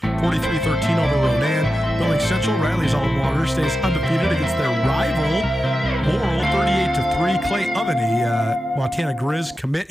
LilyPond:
<<
  \new Staff \with { instrumentName = "Lead electric guitar" } { \time 4/4 \key d \minor \tempo 4 = 150 r4 c''4 e''8 d''4 c''8 | e''4 d''8 c''4 r4. | r4 c''4 e''8 d''16 c''16 e''8 e''8~ | e''2. r4 |
f''1~ | f''1 | }
  \new Staff \with { instrumentName = "Clean electric guitar" } { \time 4/4 \key d \minor a,8 c'8 e'8 a'8 c'8 e'8 c'8 e'8 | a,8 c'8 e'8 a'8 c'8 e'8 c'8 e'8 | c8 c'8 e'8 bes'8 c'8 e'8 c'8 e'8 | c8 c'8 e'8 bes'8 c'8 e'8 c'8 e'8 |
<d a c' f' a'>1~ | <d a c' f' a'>1 | }
  \new Staff \with { instrumentName = "Clean electric guitar" } { \time 4/4 \key d \minor <a, e g c' e' a'>8 <g c' e' a'>8 <g c' e' a'>8 <g c' e' a'>8 <a, e g c' e' a'>8 <g c' e' a'>8 <g c' e' a'>8 <g c' e' a'>8 | <a, e g c' e' a'>8 <g c' e' a'>8 <g c' e' a'>8 <g c' e' a'>8 <a, e g c' e' a'>8 <g c' e' a'>8 <g c' e' a'>8 <g c' e' a'>8 | <c e g c' e' bes'>8 <g c' e' bes'>8 <g c' e' bes'>8 <g c' e' bes'>8 <c e g c' e' bes'>8 <g c' e' bes'>8 <g c' e' bes'>8 <g c' e' bes'>8 | <c e g c' e' bes'>8 <g c' e' bes'>8 <g c' e' bes'>8 <g c' e' bes'>8 <c e g c' e' bes'>8 <g c' e' bes'>8 <g c' e' bes'>8 <g c' e' bes'>8 |
<d a c' f' a'>1~ | <d a c' f' a'>1 | }
  \new Staff \with { instrumentName = "Fingered electric bass" } { \clef bass \time 4/4 \key d \minor a,,4. a,,8 a,8 c,4 r8 | a,,4. a,,8 a,8 a,,8 a,,8 bes,,8 | c,4. c,8 c8 e,4 r8 | c,4. c,8 c8 c,8 c,8 c,8 |
d,1~ | d,1 | }
>>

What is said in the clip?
43 13 over Ronan. Billings Central, Riley's alma mater, stays undefeated against their rival, Laurel 38 to 3. Clay Oveny, uh, Montana Grizz commit.